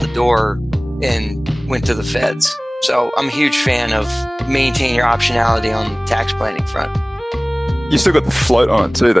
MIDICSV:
0, 0, Header, 1, 6, 480
1, 0, Start_track
1, 0, Key_signature, -3, "minor"
1, 0, Tempo, 731707
1, 482, Time_signature, 4, 2, 24, 8
1, 5950, End_track
2, 0, Start_track
2, 0, Title_t, "Alto saxophone"
2, 0, Program_c, 0, 65
2, 0, Note_on_c, 0, 70, 83
2, 156, Note_off_c, 0, 70, 0
2, 1459, Note_on_c, 0, 67, 103
2, 1523, Note_off_c, 0, 67, 0
2, 1605, Note_on_c, 0, 74, 99
2, 1698, Note_on_c, 0, 72, 94
2, 1708, Note_off_c, 0, 74, 0
2, 1935, Note_on_c, 0, 70, 85
2, 1945, Note_off_c, 0, 72, 0
2, 2168, Note_off_c, 0, 70, 0
2, 2179, Note_on_c, 0, 62, 99
2, 2654, Note_on_c, 0, 65, 83
2, 2664, Note_off_c, 0, 62, 0
2, 3136, Note_on_c, 0, 63, 80
2, 3146, Note_off_c, 0, 65, 0
2, 3334, Note_off_c, 0, 63, 0
2, 3339, Note_on_c, 0, 67, 64
2, 3375, Note_on_c, 0, 65, 98
2, 3385, Note_off_c, 0, 67, 0
2, 3850, Note_on_c, 0, 67, 94
2, 3860, Note_off_c, 0, 65, 0
2, 4326, Note_off_c, 0, 67, 0
2, 4331, Note_on_c, 0, 67, 88
2, 4716, Note_on_c, 0, 70, 101
2, 4726, Note_off_c, 0, 67, 0
2, 5434, Note_off_c, 0, 70, 0
2, 5950, End_track
3, 0, Start_track
3, 0, Title_t, "Tine electric piano"
3, 0, Program_c, 1, 4
3, 0, Note_on_c, 1, 51, 62
3, 0, Note_on_c, 1, 58, 57
3, 0, Note_on_c, 1, 62, 58
3, 0, Note_on_c, 1, 65, 71
3, 439, Note_off_c, 1, 51, 0
3, 442, Note_off_c, 1, 58, 0
3, 446, Note_off_c, 1, 62, 0
3, 450, Note_off_c, 1, 65, 0
3, 470, Note_on_c, 1, 51, 94
3, 480, Note_on_c, 1, 58, 89
3, 486, Note_on_c, 1, 62, 88
3, 493, Note_on_c, 1, 67, 110
3, 1160, Note_off_c, 1, 51, 0
3, 1164, Note_off_c, 1, 58, 0
3, 1167, Note_off_c, 1, 62, 0
3, 1171, Note_off_c, 1, 67, 0
3, 1190, Note_on_c, 1, 51, 81
3, 1197, Note_on_c, 1, 58, 79
3, 1205, Note_on_c, 1, 62, 83
3, 1211, Note_on_c, 1, 67, 91
3, 1555, Note_off_c, 1, 51, 0
3, 1559, Note_off_c, 1, 58, 0
3, 1563, Note_off_c, 1, 62, 0
3, 1566, Note_off_c, 1, 67, 0
3, 3109, Note_on_c, 1, 51, 67
3, 3115, Note_on_c, 1, 58, 59
3, 3124, Note_on_c, 1, 62, 64
3, 3129, Note_on_c, 1, 65, 70
3, 3301, Note_off_c, 1, 51, 0
3, 3304, Note_off_c, 1, 58, 0
3, 3309, Note_off_c, 1, 62, 0
3, 3311, Note_off_c, 1, 65, 0
3, 5032, Note_on_c, 1, 52, 67
3, 5038, Note_on_c, 1, 58, 62
3, 5045, Note_on_c, 1, 60, 57
3, 5053, Note_on_c, 1, 67, 71
3, 5222, Note_off_c, 1, 52, 0
3, 5225, Note_off_c, 1, 58, 0
3, 5229, Note_off_c, 1, 60, 0
3, 5233, Note_off_c, 1, 67, 0
3, 5751, Note_on_c, 1, 52, 73
3, 5758, Note_on_c, 1, 58, 67
3, 5765, Note_on_c, 1, 60, 65
3, 5773, Note_on_c, 1, 67, 85
3, 5950, Note_off_c, 1, 52, 0
3, 5950, Note_off_c, 1, 58, 0
3, 5950, Note_off_c, 1, 60, 0
3, 5950, Note_off_c, 1, 67, 0
3, 5950, End_track
4, 0, Start_track
4, 0, Title_t, "Picked electric bass"
4, 0, Program_c, 2, 34
4, 2, Note_on_c, 2, 36, 88
4, 230, Note_off_c, 2, 36, 0
4, 240, Note_on_c, 2, 35, 93
4, 469, Note_off_c, 2, 35, 0
4, 482, Note_on_c, 2, 36, 99
4, 938, Note_off_c, 2, 36, 0
4, 961, Note_on_c, 2, 34, 87
4, 1417, Note_off_c, 2, 34, 0
4, 2402, Note_on_c, 2, 36, 96
4, 2772, Note_off_c, 2, 36, 0
4, 2882, Note_on_c, 2, 34, 82
4, 3338, Note_off_c, 2, 34, 0
4, 3365, Note_on_c, 2, 31, 83
4, 3819, Note_off_c, 2, 31, 0
4, 3845, Note_on_c, 2, 30, 85
4, 4213, Note_off_c, 2, 30, 0
4, 4323, Note_on_c, 2, 31, 104
4, 4692, Note_off_c, 2, 31, 0
4, 4809, Note_on_c, 2, 37, 76
4, 5261, Note_off_c, 2, 37, 0
4, 5287, Note_on_c, 2, 36, 95
4, 5740, Note_off_c, 2, 36, 0
4, 5767, Note_on_c, 2, 28, 83
4, 5950, Note_off_c, 2, 28, 0
4, 5950, End_track
5, 0, Start_track
5, 0, Title_t, "Muted picked electric bass strokes"
5, 2795, Note_on_c, 9, 29, 38
5, 2861, Note_off_c, 9, 29, 0
5, 4238, Note_on_c, 9, 29, 45
5, 4303, Note_off_c, 9, 29, 0
5, 4716, Note_on_c, 9, 29, 41
5, 4782, Note_off_c, 9, 29, 0
5, 5950, End_track
6, 0, Start_track
6, 0, Title_t, "Drums"
6, 0, Note_on_c, 9, 42, 80
6, 10, Note_on_c, 9, 38, 125
6, 63, Note_off_c, 9, 42, 0
6, 76, Note_off_c, 9, 38, 0
6, 242, Note_on_c, 9, 82, 57
6, 308, Note_off_c, 9, 82, 0
6, 480, Note_on_c, 9, 36, 120
6, 480, Note_on_c, 9, 42, 76
6, 546, Note_off_c, 9, 36, 0
6, 546, Note_off_c, 9, 42, 0
6, 715, Note_on_c, 9, 42, 46
6, 715, Note_on_c, 9, 82, 46
6, 719, Note_on_c, 9, 36, 88
6, 781, Note_off_c, 9, 42, 0
6, 781, Note_off_c, 9, 82, 0
6, 785, Note_off_c, 9, 36, 0
6, 959, Note_on_c, 9, 42, 81
6, 974, Note_on_c, 9, 38, 118
6, 1024, Note_off_c, 9, 42, 0
6, 1039, Note_off_c, 9, 38, 0
6, 1201, Note_on_c, 9, 82, 50
6, 1203, Note_on_c, 9, 36, 80
6, 1266, Note_off_c, 9, 82, 0
6, 1268, Note_off_c, 9, 36, 0
6, 2400, Note_on_c, 9, 42, 69
6, 2401, Note_on_c, 9, 36, 108
6, 2466, Note_off_c, 9, 36, 0
6, 2466, Note_off_c, 9, 42, 0
6, 2637, Note_on_c, 9, 42, 40
6, 2637, Note_on_c, 9, 82, 39
6, 2702, Note_off_c, 9, 42, 0
6, 2702, Note_off_c, 9, 82, 0
6, 2879, Note_on_c, 9, 42, 75
6, 2894, Note_on_c, 9, 37, 111
6, 2945, Note_off_c, 9, 42, 0
6, 2960, Note_off_c, 9, 37, 0
6, 3120, Note_on_c, 9, 82, 50
6, 3122, Note_on_c, 9, 36, 77
6, 3186, Note_off_c, 9, 82, 0
6, 3188, Note_off_c, 9, 36, 0
6, 3361, Note_on_c, 9, 42, 75
6, 3427, Note_off_c, 9, 42, 0
6, 3598, Note_on_c, 9, 36, 79
6, 3604, Note_on_c, 9, 82, 52
6, 3664, Note_off_c, 9, 36, 0
6, 3669, Note_off_c, 9, 82, 0
6, 3837, Note_on_c, 9, 42, 76
6, 3851, Note_on_c, 9, 37, 109
6, 3903, Note_off_c, 9, 42, 0
6, 3916, Note_off_c, 9, 37, 0
6, 4083, Note_on_c, 9, 82, 51
6, 4149, Note_off_c, 9, 82, 0
6, 4321, Note_on_c, 9, 36, 102
6, 4321, Note_on_c, 9, 42, 74
6, 4386, Note_off_c, 9, 36, 0
6, 4386, Note_off_c, 9, 42, 0
6, 4558, Note_on_c, 9, 42, 42
6, 4558, Note_on_c, 9, 82, 43
6, 4560, Note_on_c, 9, 36, 80
6, 4624, Note_off_c, 9, 42, 0
6, 4624, Note_off_c, 9, 82, 0
6, 4626, Note_off_c, 9, 36, 0
6, 4800, Note_on_c, 9, 42, 76
6, 4814, Note_on_c, 9, 37, 112
6, 4865, Note_off_c, 9, 42, 0
6, 4880, Note_off_c, 9, 37, 0
6, 5041, Note_on_c, 9, 82, 43
6, 5043, Note_on_c, 9, 36, 75
6, 5107, Note_off_c, 9, 82, 0
6, 5109, Note_off_c, 9, 36, 0
6, 5281, Note_on_c, 9, 42, 81
6, 5347, Note_off_c, 9, 42, 0
6, 5519, Note_on_c, 9, 36, 76
6, 5524, Note_on_c, 9, 82, 50
6, 5585, Note_off_c, 9, 36, 0
6, 5590, Note_off_c, 9, 82, 0
6, 5757, Note_on_c, 9, 42, 70
6, 5770, Note_on_c, 9, 37, 111
6, 5822, Note_off_c, 9, 42, 0
6, 5836, Note_off_c, 9, 37, 0
6, 5950, End_track
0, 0, End_of_file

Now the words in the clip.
the door and went to the feds. So I'm a huge fan of maintaining your optionality on tax planning front. You still got the float on it too, though.